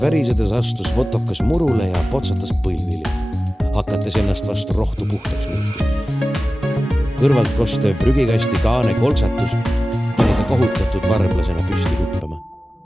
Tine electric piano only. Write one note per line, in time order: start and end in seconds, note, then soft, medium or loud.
0.00 0.28 A#3 medium
0.00 0.28 F4 medium
0.00 0.28 C#5 loud
0.85 1.11 A#3 medium
0.85 1.11 F4 medium
0.85 1.12 C#5 loud
1.40 1.53 A#3 medium
1.40 1.53 F#4 medium
1.40 1.53 F5 loud
1.67 1.81 A#3 medium
1.67 1.81 F#4 medium
1.67 1.81 F5 loud
1.95 2.48 A#3 medium
1.95 2.48 F#4 medium
1.95 2.48 F5 loud
3.05 3.31 A#3 medium
3.05 3.32 F#4 medium
3.05 3.32 G#5 medium
3.60 3.73 C#4 medium
3.60 3.73 G#4 medium
3.60 3.73 D#5 loud
3.87 4.01 C#4 medium
3.87 4.01 G#4 medium
3.87 4.01 D#5 loud
4.15 4.68 C#4 medium
4.15 4.68 G#4 medium
4.15 4.68 D#5 loud
5.25 5.52 C#4 medium
5.25 5.52 G#4 medium
5.25 5.52 D#5 medium
5.80 6.00 G#3 medium
5.80 6.00 C#4 medium
5.80 6.00 D#4 medium
5.80 6.00 C#5 medium
6.21 6.41 G#3 medium
6.21 6.41 C#4 medium
6.21 6.41 D#4 medium
6.21 6.42 C#5 medium
6.63 7.03 G#3 medium
6.63 7.03 C#4 medium
6.63 7.03 D#4 medium
6.63 7.03 F#4 medium
7.45 7.85 G#3 medium
7.45 7.85 C#4 medium
7.45 7.85 D#4 medium
7.45 7.85 C#5 medium
8.28 8.54 A#3 medium
8.28 8.55 C#4 medium
8.28 8.55 F4 medium
8.28 8.55 C#5 medium
8.83 8.96 A#3 medium
8.83 8.96 C#4 medium
8.83 8.96 F4 medium
8.83 8.96 C#5 medium
9.10 9.37 A#3 medium
9.10 9.37 C#4 medium
9.10 9.37 F4 medium
9.10 9.37 C#5 loud
9.65 9.92 A#3 medium
9.65 9.92 C#4 medium
9.65 9.92 F4 medium
9.65 9.92 C#5 loud
10.20 10.40 A#3 medium
10.20 10.41 F4 medium
10.20 10.41 F#4 medium
10.20 10.41 C#5 medium
10.62 10.82 A#3 medium
10.62 10.82 F4 medium
10.62 10.82 F#4 medium
10.62 10.82 C#5 medium
11.03 11.43 A#3 medium
11.03 11.43 F4 medium
11.03 11.43 F#4 medium
11.03 11.43 C#5 medium
11.86 12.21 A#3 medium
11.86 12.21 F4 medium
11.86 12.21 F#4 medium
11.86 12.21 C#5 medium